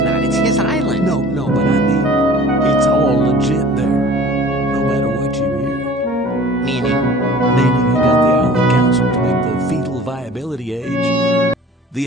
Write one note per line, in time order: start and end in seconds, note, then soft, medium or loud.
0.00 1.42 C#2 medium
0.00 1.43 G#2 medium
0.00 1.43 E3 medium
0.00 1.29 B3 medium
0.00 1.29 E4 medium
0.06 0.31 E5 loud
0.33 0.86 E5 loud
0.90 1.16 E5 medium
1.45 5.90 C#2 medium
1.45 5.93 C#3 medium
1.45 2.29 C#3 medium
1.45 3.65 F#3 medium
1.45 3.78 B3 medium
1.45 3.78 D#4 medium
1.45 2.00 B4 loud
2.03 2.30 D#5 medium
2.32 2.46 D#5 medium
2.48 2.61 F#5 medium
2.60 3.01 D#5 medium
3.05 3.12 B4 medium
3.19 3.77 F#4 medium
3.80 4.69 C#3 medium
3.80 5.89 F3 medium
3.80 4.34 G#3 medium
3.80 4.34 C#4 medium
3.80 5.58 C#5 loud
4.44 5.00 G#3 medium
5.05 5.32 C#4 medium
5.34 5.48 C#4 medium
5.49 5.55 F4 medium
5.62 5.81 C#4 medium
5.62 5.82 C#5 medium
5.82 6.02 C#4 medium
5.82 6.03 C#5 medium
6.03 6.22 A#3 medium
6.03 6.23 A#4 medium
6.23 6.78 B1 medium
6.23 6.77 B2 medium
6.23 6.78 B3 medium
6.23 6.82 B4 loud
6.80 6.91 C#2 medium
6.80 6.99 C#3 medium
6.80 6.90 C#4 medium
6.80 7.00 C#5 medium
7.00 7.10 B1 medium
7.00 7.09 B2 medium
7.00 7.19 B3 medium
7.00 7.20 B4 medium
7.19 7.38 B1 medium
7.19 7.37 B2 medium
7.19 7.29 B3 medium
7.19 7.38 B4 medium
7.38 7.93 B1 medium
7.38 7.92 B2 medium
7.38 7.93 B3 medium
7.38 7.93 B4 loud
7.95 8.37 D#2 medium
7.95 8.37 D#3 medium
7.95 8.40 D#4 medium
7.95 8.36 D#5 loud
8.39 8.53 B1 medium
8.39 8.52 B2 medium
8.39 8.46 B3 medium
8.39 8.48 B4 medium
8.54 8.95 B1 medium
8.54 8.94 B2 medium
8.54 8.95 B3 medium
8.54 8.88 B4 loud
8.97 9.11 B1 medium
8.97 9.04 B2 medium
8.97 9.04 B3 medium
8.97 9.12 B4 medium
9.12 9.95 F#1 medium
9.12 9.95 F#2 medium
9.12 9.95 F#3 medium
9.12 9.99 F#4 medium
10.84 11.54 A#1 medium
10.84 11.54 F#3 medium
10.84 11.54 C#4 medium
10.84 11.54 C#4 loud
10.84 11.54 C#5 loud